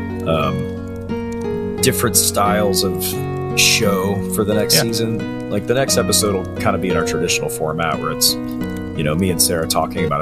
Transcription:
Already playing: F#2 A#3 C#4 A#4
0.10 F#4
0.42 F#2 C#5
0.77 C#4
1.09 A#3 A#4
1.44 G#4
1.78 F#2 G#4
2.14 A#3
2.45 F#3 F#4
3.13 C#3 F#4
3.50 A#3
3.81 F#3 A#4
4.52 B2 A#4
4.88 D#4
5.19 B3 B4
5.58 D#4
5.88 F#2 D#5
6.21 C#5
6.56 B3 B4
6.90 A#4
7.27 B2
7.93 B3 B4
8.28 D#4
8.61 F#2 B4
8.95 D#4
9.28 B3
9.63 C#5
9.96 F#2 A#3 F#4 A#4

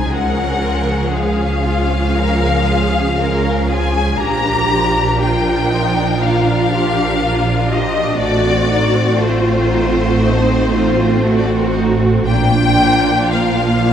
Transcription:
Already playing: D#4 G#5
0.08 C#2 F3 G#3 C#4 G#4 A#4 F#5
0.34 C#4
0.59 F4
0.85 C#4
1.11 G#3 G#4 F5
1.37 C#4
1.63 F4
1.88 C#4
2.14 G#3 A#4
2.40 C#4
2.65 F4 G#4
2.93 C#4
3.18 G#3 A#4
3.44 C#4
3.68 F4 G#4 G#5
3.93 C#4
4.19 A#1 F3 A#3 D4 G4 A#4 A#5
4.44 D4
4.70 F4
4.96 D4
5.19 A#3 F4 G5
5.45 D4
5.70 D#4 F4
5.96 D4
6.21 A#3 F4 F5
6.47 D4
6.71 F4 G4
6.98 D4
7.21 A#3 F4
7.47 D4
7.70 F4 G4 D#5
7.96 D4
8.19 A1 A3 C4 F#4 D5
8.44 C4
8.68 D#4
8.92 C4
9.17 A3 F4 C5
9.43 C4
9.69 D#4
9.95 C4
10.21 A3 D#4
10.46 C4
10.71 D#4 F4
10.97 C4
11.22 A3 F#4
11.38 D5
11.47 C4 C5
11.57 A#4
11.65 C5
11.74 D#4
12.01 C4
12.26 A#1 F3 A#3 D4 F4 G5
12.54 D4
12.81 A#3
13.07 D4
13.32 A#3 F4 F5
13.60 D4
13.84 A#3 D4

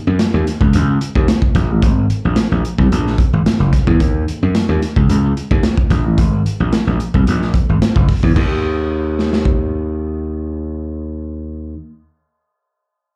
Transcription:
0.07 F#2
0.19 snare, closed hi-hat
0.34 D#2
0.46 snare, closed hi-hat
0.61 C#2, kick
0.73 C#2, closed hi-hat
1.01 closed hi-hat
1.15 D#2, kick
1.28 snare, closed hi-hat
1.42 kick
1.55 A#1, kick, snare, closed hi-hat
1.71 A1
1.82 G#1, kick, closed hi-hat
2.10 closed hi-hat
2.25 A#1
2.36 snare, closed hi-hat
2.52 A#1
2.65 closed hi-hat
2.78 C2, kick
2.92 A#1, closed hi-hat
3.07 snare
3.18 kick, closed hi-hat
3.33 G#1
3.46 muted slap bass stroke, snare, closed hi-hat
3.60 F#1
3.73 kick, snare, closed hi-hat
3.87 E2, kick
4.00 D#2, kick, closed hi-hat
4.28 closed hi-hat
4.43 F#2
4.55 snare, closed hi-hat
4.69 D#2
4.82 snare, closed hi-hat
4.96 C#2, kick
5.09 C#2, closed hi-hat
5.37 closed hi-hat
5.51 D#2, kick
5.63 snare, closed hi-hat
5.77 kick
5.90 A#1, kick, snare, closed hi-hat
6.05 A1
6.18 G#1, kick, closed hi-hat
6.46 closed hi-hat
6.60 A#1
6.73 snare, closed hi-hat
6.87 A#1
7.00 closed hi-hat
7.14 C2, kick
7.27 A#1, closed hi-hat
7.42 snare
7.54 kick, closed hi-hat
7.69 G#1
7.82 muted slap bass stroke, snare, closed hi-hat
7.96 F#1, kick
8.09 kick, snare, open hi-hat
8.23 E2, kick
8.36 D#2, kick, crash
9.19 snare
9.33 snare
9.45 kick

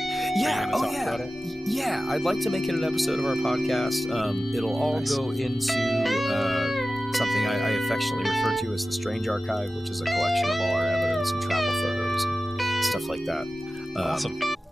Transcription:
Already playing: D3 C4 E4 F#4 F#5
4.23 A2 B3 C#4 G4
5.69 E5
6.05 C#5
6.83 B4
7.14 B4
8.25 A4
8.60 G2 B3 F4 A4
10.07 F5
10.44 E5
11.21 D5
11.51 D5
12.60 B4
12.94 D#3 C#4 F4 G4
13.32 D3 C4 E4 F#4
14.42 D5

